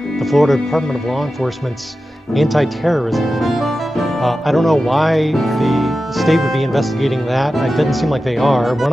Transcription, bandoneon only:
X:1
M:4/4
L:1/16
Q:1/4=108
K:Gmix
V:1 name="Bandoneon"
z16 | [K:Am] z6 [Cc]2 (3[Ff]2 [Dd]2 [Ee]2 [Dd]3 z | z6 [A,A]6 [Cc]3 z | z6 [Ee] [^F^f]2 z4 z [Ff] [Bb] |]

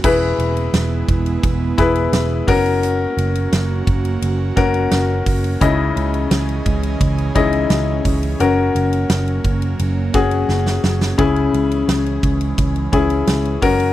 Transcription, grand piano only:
X:1
M:4/4
L:1/8
Q:1/4=86
K:F#mix
V:1 name="Grand piano"
[EGB]4 z [EGB]2 [CFA]- | [CFA]3 z2 [CFA]3 | [CDEGd]4 z [CDEGd]3 | [CFA]4 z [CFG]3 |
[CEG]4 z [CEG]2 [CFA] |]
V:2 name="Grand piano" clef=bass
E,3 z4 z | z8 | C,3 z4 z | z8 |
C,3 z4 z |]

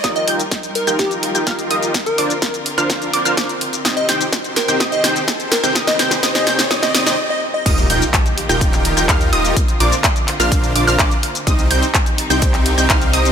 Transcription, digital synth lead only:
X:1
M:4/4
L:1/16
Q:1/4=126
K:Eb
V:1 name="Digital synth lead"
z e z4 B2 G z6 z | z B4 z8 z3 | z e z4 B2 z e z4 B2 | z e z3 e z3 e z e z e z e |
z16 | z16 | z16 |]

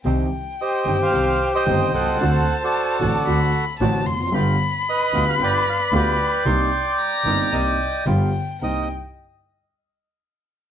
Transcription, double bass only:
X:1
M:4/4
L:1/8
Q:1/4=112
K:Cm
V:1 name="Double bass" clef=bass
C,, z2 G,,, C,, z G,,, C,, | D,, z2 =A,,, D,, z A,,, F,,, | G,,, z2 D,, G,,, z D,, z | C,, z2 G,,, C,, z G,,, z |
C,, z6 z |]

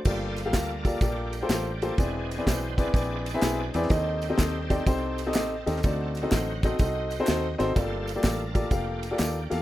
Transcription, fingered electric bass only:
X:1
M:4/4
L:1/8
Q:"Swing" 1/4=125
K:Gm
V:1 name="Fingered electric bass" clef=bass
G,,,2 D,,2 B,,,2 A,,,2 | =E,,,2 =B,,,2 _B,,,2 =B,,, =E,, | E,,2 E,,2 C,,2 A,,, E,, | D,,2 A,,,2 C,,2 E,, _A,,, |
G,,,2 A,,,2 F,,,2 E,, =E,, |]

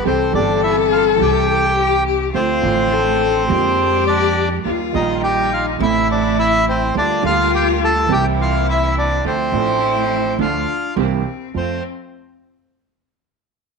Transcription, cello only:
X:1
M:4/4
L:1/8
Q:1/4=104
K:F
V:1 name="Cello"
A6 G G | F2 A2 G4 | F2 _E2 =E4 | F4 E4 |
E4 D2 C2 | C z6 z |]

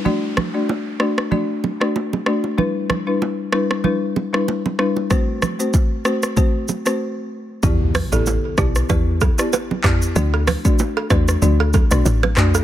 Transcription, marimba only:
X:1
M:4/4
L:1/16
Q:"Swing 16ths" 1/4=95
K:Em
V:1 name="Marimba"
[A,DFd]3 [A,DFd]3 [A,DFd]2 [A,DFd] z2 [A,DFd]3 [A,DFd]2 | [G,DEB]3 [G,DEB]3 [G,DEB]2 [G,DEB] z2 [G,DEB]3 [G,DEB]2 | [A,CFc]3 [A,CFc]3 [A,CFc]2 [A,CFc] z2 [A,CFc] z4 | [B,EGd]3 [B,EGd]3 [B,EGd]2 [B,EGd] z2 [B,EGd]3 [B,EGd]2 |
[A,DFd]3 [A,DFd]3 [A,DFd]2 [A,DFd] z2 [A,DFd]3 [A,DFd]2 |]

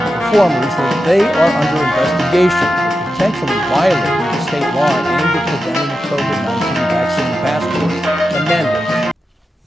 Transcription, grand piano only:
X:1
M:4/4
L:1/8
Q:1/4=211
K:Fphr
V:1 name="Grand piano"
[F,Ff]2 [A,Aa] [F,Ff]2 [_C_c_c']2 [G,Gg]- | [G,Gg] [B,Bb]2 [Ggg']2 [Ddd']2 [Fff'] | [F,Ff]2 [=A,=A=a] [F,Ff]2 [Ccc']2 [F,Ff]- | [F,Ff] [A,Aa]2 [Fff']2 [B,Bb]2 [Fff'] |
[F,Ff]2 [A,Aa] [F,Ff]2 [B,Bb]2 [=E,=E=e]- | [=E,=E=e] [=G,=G=g]2 [Ee=e']2 [B,Bb]2 [Fff'] | [F,Ff]2 [=A,=A=a] [F,Ff]2 [Ccc']2 [F,Ff] | z [=A,=Ac]2 [F,Ff] [A,Ac] [A,Ac]2 [F,Ff] |]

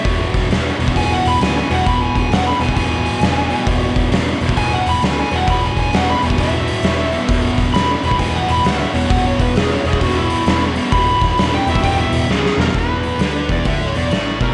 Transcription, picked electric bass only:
X:1
M:4/4
L:1/8
Q:"Swing" 1/4=132
K:Emix
V:1 name="Picked electric bass" clef=bass
E,,, E,,, E,,, E,,, E,,, E,,, D,, E,,, | E,,, E,,, E,,, E,,, E,,,2 E,,,2 | E,,, E,,, E,,, E,,, E,,, E,,, D,, E,,, | E,,, E,,, E,,, E,,, E,,,2 E,,,2 |
E,,, E,,, E,,, E,,, E,,, E,,, D,, E,,, | E,,, E,,, E,,, E,,, E,,,2 E,,,2 | E,,, E,,, E,,, E,,, E,,, E,,, D,, E,,, | E,,,2 D,, E,,, D,, E,,, A,,, B,,, |]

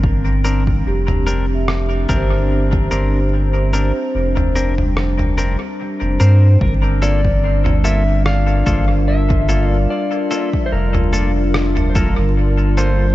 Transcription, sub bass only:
X:1
M:4/4
L:1/16
Q:"Swing 16ths" 1/4=73
K:Gdor
V:1 name="Sub bass" clef=bass
G,,,4 F,,,6 G,,,4 G,,,2- | G,,,3 z F,,,6- F,,, z2 F,,, G,,2 | G,,,8- G,,,2 G,,,6 | z4 F,,,6- F,,, G,,,4- G,,, |]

